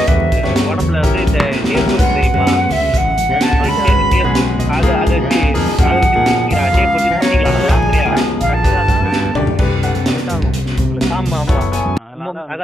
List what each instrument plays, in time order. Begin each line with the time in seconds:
0.07 fingered electric bass E2, grand piano A3 D4 G4 B4, flute E5, kick, closed hi-hat
0.20 high conga
0.32 kick, closed hi-hat
0.43 fingered electric bass G2, grand piano A3 D4 G4 C#5, snare, low conga
0.56 snare, closed hi-hat
0.79 fingered electric bass E2, closed hi-hat, high conga, low conga
1.03 fingered electric bass A1, grand piano C#4 E4 G4 A#4, kick, closed hi-hat
1.16 snare
1.27 kick, closed hi-hat, high conga
1.40 fingered electric bass A2
1.52 snare
1.63 snare, high conga
1.74 fingered electric bass A1, grand piano C#4 E4 G4 A#4, snare, low conga
1.86 snare, high conga
1.97 fingered electric bass D2, grand piano G#3 C#4 F#4 B4, flute F#5, kick, closed hi-hat, splash
2.10 high conga
2.23 kick, closed hi-hat
2.34 fingered electric bass F#2, grand piano G#3 C#4 F#4 B4, low conga
2.47 snare, closed hi-hat
2.69 fingered electric bass D2, flute E5, open hi-hat, low conga
2.94 fingered electric bass A1, flute F#5, kick, closed hi-hat
3.17 closed hi-hat, high conga
3.29 fingered electric bass D3
3.41 flute A5, snare, closed hi-hat
3.53 kick
3.63 fingered electric bass D2, grand piano G#3 C#4 F#4 A4, open hi-hat, low conga
3.69 flute B5
3.78 high conga
3.87 fingered electric bass G#1, grand piano G#3 C#4 F#4 B4, kick, closed hi-hat
4.02 high conga
4.11 kick, closed hi-hat
4.24 fingered electric bass B1, grand piano G#3 C#4 F#4 G#4, low conga
4.35 snare, closed hi-hat
4.58 fingered electric bass B1, grand piano D#5, closed hi-hat, low conga
4.72 snare
4.82 fingered electric bass C#2, grand piano F3 A#3 D#4 G#4 F5, kick, closed hi-hat
5.06 grand piano F5, kick, closed hi-hat, high conga
5.20 fingered electric bass C#3
5.30 grand piano G#5, snare, closed hi-hat
5.43 kick
5.54 fingered electric bass F2, grand piano F3 A#3 D#4 G#4, open hi-hat, low conga
5.66 snare, high conga
5.78 fingered electric bass F#2, grand piano F3 A#3 D#4 G#4, flute F#5, kick, closed hi-hat
5.91 high conga
6.02 kick, closed hi-hat
6.14 fingered electric bass A#2, grand piano F3 A#3 D#4 G#4, low conga
6.26 snare, closed hi-hat
6.50 fingered electric bass F#2, flute F5, open hi-hat, low conga
6.74 fingered electric bass C#2, kick, closed hi-hat
6.98 closed hi-hat, high conga
7.11 fingered electric bass F#3
7.21 flute C#5, snare, closed hi-hat
7.34 kick
7.45 fingered electric bass B1, grand piano F3 A#3 D#4 F#4, open hi-hat, low conga
7.58 high conga
7.69 fingered electric bass A#1, grand piano F3 A#3 D#4 G#4, flute G#5, kick, closed hi-hat
7.82 high conga
7.93 kick, closed hi-hat
8.04 fingered electric bass C#2, grand piano F3 A#3 D#4 G#4, low conga
8.17 snare, closed hi-hat
8.41 fingered electric bass A#1, flute F5, closed hi-hat, low conga
8.53 flute A5
8.63 fingered electric bass G1, grand piano A3 D4 G4 B4, kick, closed hi-hat
8.88 kick, closed hi-hat, high conga
9.01 fingered electric bass G2
9.13 snare
9.25 high conga
9.35 fingered electric bass D2, grand piano A3 D4 G4 D5, mid tom, low conga
9.47 floor tom, high conga
9.59 fingered electric bass C2, grand piano A3 D4 G4 B4, kick, crash
9.83 grand piano A3 D4 G4 B4 F#5, closed hi-hat
9.95 fingered electric bass C3, closed hi-hat, high conga
10.06 grand piano D5, snare, closed hi-hat
10.18 snare, closed hi-hat
10.30 fingered electric bass G2, closed hi-hat, low conga
10.42 fingered electric bass C2, kick, high conga
10.54 closed hi-hat
10.66 snare
10.77 fingered electric bass C3, kick, closed hi-hat, high conga
11.01 fingered electric bass C2, snare, closed hi-hat
11.26 open hi-hat, low conga
11.47 fingered electric bass F#1, grand piano B3 E4 A4 C#5, kick, closed hi-hat
11.61 closed hi-hat
11.72 grand piano B3 E4 A4 C#5 G#5, closed hi-hat
11.85 fingered electric bass F#2, high conga